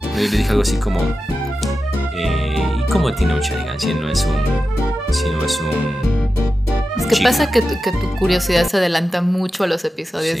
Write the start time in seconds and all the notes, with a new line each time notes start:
Already playing: D2 A5
0.03 D3 F3 A#3 D4 G4
0.33 G1 D3 F3 A#3 D4 G4
0.66 D3 F3 A#3 D4 G4
0.87 E5
0.99 D3 F3 A#3 D4 G4 F5
1.18 A5
1.29 C#2 C#3 G#3 B3 F4 G#4 G5
1.50 F5
1.61 C#3 G#3 B3 F4 G#4 C#5
1.82 D#5
1.93 C#3 G#3 B3 F4 G#4 F5
2.14 E5
2.24 C2 C3 G3 A#3 D#4 G4 D#5
2.46 G4
2.56 C3 G3 A#3 D#4 G4 A#4
2.77 D5
2.88 C3 G3 A#3 D#4 G4 D#5
3.10 F5
3.18 D2 D3 A3 C4 F#4 A4 F#5
3.40 G5
3.50 D3 A3 C4 F#4 A4 F#5
3.64 D#5
3.74 D5
3.82 D3 A3 C4 F#4 A4 C5
4.04 C#5
4.13 G1 D3 F3 A#3 D4 G4 D5
4.35 D#5
4.45 D3 F3 A#3 D4 G4 C5
4.67 A4
4.77 D3 F3 A#3 D4 G4 A#4
4.98 D5
5.07 D2 D3 A3 C4 F#4 A4 C5
5.40 D3 A3 C4 F#4 A4
5.72 D3 A3 C4 F#4 A4
6.03 G1 D3 F3 A#3 D4 G4
6.36 D3 F3 A#3 D4 G4
6.67 D3 F3 A#3 D4 G4 D5
6.88 D#5
6.98 D2 D3 F3 A#3 D4 G4 F5
7.19 G5
7.30 D3 F3 A#3 D4 G4 G#5
7.52 A#5
7.61 D3 F3 A#3 D4 G4 A5
7.83 A#5
7.92 G1 D3 F3 A#3 D4 G4 C6
8.14 A5
8.24 D3 F3 A#3 D4 G4 F5
8.45 C5
8.56 D3 F3 A#3 D4 G4